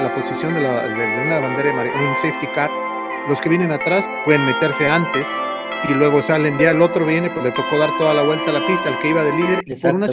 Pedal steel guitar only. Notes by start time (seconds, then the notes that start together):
Already playing: F4
0.49 G4
0.96 A4
1.43 A#4
1.90 C5
3.17 A#4
3.81 A4
4.29 A#4
4.72 C5
5.14 E5
5.21 D5
5.72 E5
7.56 C5
8.02 D5
8.46 C5
9.42 A4